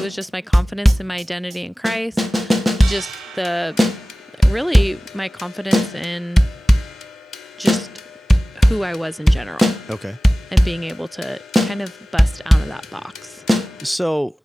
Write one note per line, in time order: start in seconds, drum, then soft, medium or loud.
0.21 closed hi-hat soft
0.53 kick medium
0.53 closed hi-hat soft
0.86 kick medium
0.86 closed hi-hat medium
1.18 closed hi-hat medium
1.51 closed hi-hat soft
1.85 snare medium
2.17 snare medium
2.34 snare medium
2.50 snare loud
2.66 snare medium
2.81 kick loud
2.81 crash loud
3.13 ride soft
3.45 ride soft
3.77 snare loud
3.77 ride medium
4.10 ride soft
4.42 kick medium
4.42 ride medium
4.74 kick loud
4.74 ride medium
5.07 ride soft
5.40 ride medium
5.71 snare loud
5.71 ride medium
6.04 ride soft
6.36 kick medium
6.36 ride medium
6.69 kick loud
6.69 ride medium
7.01 ride soft
7.33 ride medium
7.66 snare loud
7.66 ride medium
7.98 ride soft
8.30 kick medium
8.30 ride medium
8.62 kick loud
8.62 ride medium
8.94 ride soft
9.26 kick medium
9.26 ride soft
9.59 snare loud
9.59 ride medium
9.91 ride soft
10.24 kick medium
10.24 ride medium
10.57 kick loud
10.57 ride medium
10.90 ride soft
11.22 ride medium
11.54 snare loud
11.54 ride medium
11.86 ride soft
12.18 kick medium
12.18 ride medium
12.51 kick loud
12.51 ride medium
12.83 ride soft
13.15 ride medium
13.48 snare loud
13.48 ride medium
13.80 ride soft